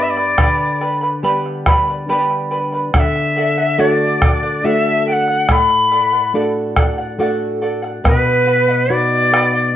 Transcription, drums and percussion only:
0.17 bombo rim soft
0.38 bombo rim medium
0.38 bombo low medium
0.81 bombo rim soft
1.04 bombo rim soft
1.24 bombo rim soft
1.46 bombo rim soft
1.66 bombo rim medium
1.66 bombo low medium
2.10 bombo rim soft
2.31 bombo rim soft
2.94 bombo rim medium
2.94 bombo low medium
3.16 bombo rim soft
3.36 bombo rim soft
4.22 bombo rim medium
4.22 bombo low medium
5.28 bombo rim soft
5.49 bombo rim medium
5.49 bombo low medium
5.70 bombo rim soft
5.92 bombo rim soft
6.77 bombo rim medium
6.77 bombo low medium
7.84 bombo rim soft
8.05 bombo rim medium
8.05 bombo low medium
8.27 bombo rim soft
8.48 bombo rim soft
9.34 bombo rim medium

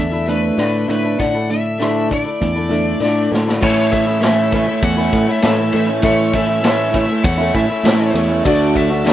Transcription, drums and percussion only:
0.29 closed hi-hat soft
0.59 cross-stick medium
0.59 closed hi-hat medium
0.90 closed hi-hat medium
1.20 kick medium
1.20 closed hi-hat medium
1.50 closed hi-hat medium
1.81 cross-stick loud
1.81 closed hi-hat medium
2.11 kick medium
2.11 closed hi-hat medium
2.42 kick medium
2.42 closed hi-hat medium
2.73 closed hi-hat medium
3.03 snare soft
3.33 snare medium
3.49 snare medium
3.62 kick loud
3.62 crash medium
3.93 kick medium
3.93 ride medium
4.23 snare loud
4.23 ride medium
4.52 kick medium
4.52 ride medium
4.82 kick loud
4.82 ride loud
5.13 kick medium
5.13 ride medium
5.42 snare medium
5.42 ride medium
5.72 ride medium
6.02 kick loud
6.02 ride medium
6.33 kick medium
6.33 ride medium
6.64 snare loud
6.64 ride loud
6.94 kick medium
6.94 ride medium
7.24 kick loud
7.24 ride medium
7.54 kick medium
7.54 ride medium
7.85 snare loud
7.85 ride medium
8.15 ride medium
8.45 kick loud
8.45 ride medium
8.76 kick medium
8.76 ride medium
9.06 snare loud
9.06 ride medium

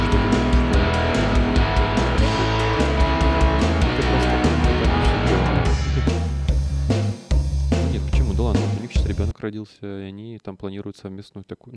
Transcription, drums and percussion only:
0.12 kick medium
0.12 ride medium
0.32 snare loud
0.32 ride loud
0.53 kick loud
0.53 ride medium
0.73 kick loud
0.73 ride loud
0.94 ride medium
1.14 snare loud
1.14 ride loud
1.35 kick medium
1.35 ride medium
1.56 kick loud
1.56 ride loud
1.76 kick medium
1.76 ride medium
1.97 snare loud
1.97 ride loud
2.18 kick loud
2.18 crash loud
2.59 ride medium
2.80 snare loud
2.80 ride loud
3.00 kick medium
3.00 ride medium
3.21 kick loud
3.21 ride loud
3.41 kick medium
3.41 ride medium
3.61 snare loud
3.61 ride loud
3.81 kick loud
3.81 ride medium
4.02 ride loud
4.22 ride medium
4.44 snare loud
4.44 ride loud
4.64 kick medium
4.64 ride medium
4.84 kick loud
4.84 ride loud
5.05 kick medium
5.05 ride medium
5.26 snare medium
5.46 mid tom loud
5.56 floor tom medium
5.65 kick loud
5.65 crash loud
6.07 snare loud
6.07 open hi-hat medium
6.48 kick loud
6.48 open hi-hat medium
6.90 snare loud
6.90 open hi-hat medium
7.31 kick loud
7.31 open hi-hat medium
7.72 snare loud
7.72 open hi-hat medium
8.13 kick loud
8.13 open hi-hat medium
8.54 snare loud
8.54 open hi-hat medium
8.96 kick loud
8.96 open hi-hat medium

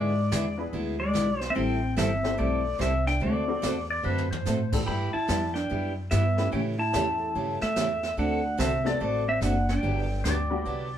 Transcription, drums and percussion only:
0.32 snare medium
0.32 hi-hat pedal medium
0.73 brush sweep soft
1.15 snare medium
1.15 hi-hat pedal medium
1.41 snare soft
1.56 brush sweep medium
1.98 snare medium
1.98 hi-hat pedal medium
2.24 snare soft
2.39 brush sweep soft
2.81 snare medium
2.81 hi-hat pedal medium
3.07 snare soft
3.22 brush sweep soft
3.63 snare medium
3.63 hi-hat pedal medium
4.18 floor tom medium
4.32 floor tom medium
4.46 snare medium
4.46 hi-hat pedal medium
4.72 kick medium
4.72 crash medium
4.87 brush sweep medium
5.29 snare medium
5.29 hi-hat pedal medium
5.55 snare soft
5.70 brush sweep soft
6.11 snare medium
6.11 hi-hat pedal medium
6.38 snare soft
6.52 brush sweep medium
6.94 snare medium
6.94 hi-hat pedal medium
7.35 brush sweep soft
7.61 snare soft
7.76 snare medium
7.76 hi-hat pedal medium
8.03 snare soft
8.18 brush sweep medium
8.59 snare medium
8.59 hi-hat pedal medium
8.86 snare soft
9.00 brush sweep soft
9.42 snare medium
9.42 hi-hat pedal medium
9.69 snare soft
9.84 brush sweep soft
10.25 snare medium
10.25 hi-hat pedal medium
10.66 brush sweep soft

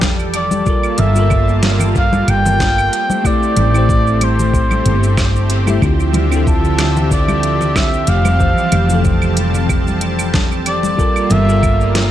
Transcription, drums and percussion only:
0.01 kick loud
0.01 snare medium
0.01 high conga medium
0.01 shaker medium
0.19 shaker soft
0.34 closed hi-hat medium
0.34 claves medium
0.51 high conga medium
0.51 shaker medium
0.66 kick loud
0.66 shaker medium
0.83 claves medium
0.83 shaker soft
0.98 closed hi-hat medium
0.98 high conga loud
0.98 low conga medium
1.16 shaker medium
1.30 kick loud
1.30 claves medium
1.30 shaker medium
1.49 shaker soft
1.62 snare medium
1.62 closed hi-hat medium
1.62 high conga medium
1.79 low conga medium
1.79 claves medium
1.79 shaker medium
1.95 kick loud
1.95 shaker medium
2.13 high conga loud
2.13 shaker soft
2.28 closed hi-hat medium
2.28 claves medium
2.45 low conga loud
2.45 shaker medium
2.60 kick loud
2.60 snare medium
2.60 high conga medium
2.60 shaker medium
2.78 claves medium
2.78 shaker soft
2.93 closed hi-hat medium
3.10 high conga loud
3.10 shaker medium
3.25 kick loud
3.25 claves medium
3.25 shaker medium
3.43 shaker soft
3.57 closed hi-hat medium
3.57 high conga medium
3.57 low conga medium
3.74 claves medium
3.74 shaker medium
3.89 kick loud
3.89 shaker medium
4.07 shaker soft
4.21 closed hi-hat medium
4.21 high conga medium
4.21 claves medium
4.39 low conga medium
4.39 shaker medium
4.54 kick loud
4.54 shaker medium
4.71 high conga medium
4.71 claves medium
4.71 shaker soft
4.86 closed hi-hat medium
5.04 shaker medium
5.17 kick loud
5.17 snare medium
5.17 high conga medium
5.17 claves medium
5.17 shaker medium
5.36 shaker soft
5.50 closed hi-hat medium
5.67 high conga loud
5.67 claves medium
5.67 shaker medium
5.82 kick loud
5.82 claves medium
5.82 shaker medium
6.00 shaker soft
6.13 closed hi-hat medium
6.13 high conga loud
6.13 low conga medium
6.32 claves medium
6.32 shaker medium
6.47 kick loud
6.47 shaker medium
6.65 shaker soft
6.78 snare medium
6.78 closed hi-hat medium
6.78 high conga medium
6.78 claves medium
6.97 low conga medium
6.97 shaker medium
7.11 kick loud
7.11 shaker medium
7.28 high conga medium
7.28 claves medium
7.28 shaker soft
7.43 closed hi-hat medium
7.61 low conga medium
7.61 shaker medium
7.76 kick loud
7.76 snare medium
7.76 high conga medium
7.76 claves medium
7.76 shaker medium
7.93 shaker soft
8.07 closed hi-hat medium
8.25 high conga loud
8.25 claves medium
8.25 shaker medium
8.40 kick loud
8.40 shaker medium
8.58 shaker soft
8.72 closed hi-hat medium
8.72 high conga medium
8.72 low conga medium
8.72 claves medium
8.90 shaker medium
9.05 kick loud
9.05 shaker soft
9.22 claves medium
9.22 shaker soft
9.37 closed hi-hat medium
9.37 high conga medium
9.55 low conga medium
9.55 shaker medium
9.69 kick loud
9.69 claves medium
9.69 shaker medium
9.88 high conga medium
9.88 shaker soft
10.01 closed hi-hat medium
10.19 claves medium
10.19 shaker medium
10.34 kick loud
10.34 snare medium
10.34 high conga medium
10.34 shaker medium
10.52 shaker soft
10.66 closed hi-hat medium
10.66 claves medium
10.83 high conga loud
10.83 shaker medium
10.99 kick loud
10.99 shaker soft
11.16 claves medium
11.16 shaker soft
11.30 closed hi-hat medium
11.30 high conga medium
11.30 low conga loud
11.49 shaker medium
11.63 kick loud
11.63 claves medium
11.63 shaker medium
11.81 shaker soft
11.95 snare medium
11.95 closed hi-hat loud
11.95 high conga medium

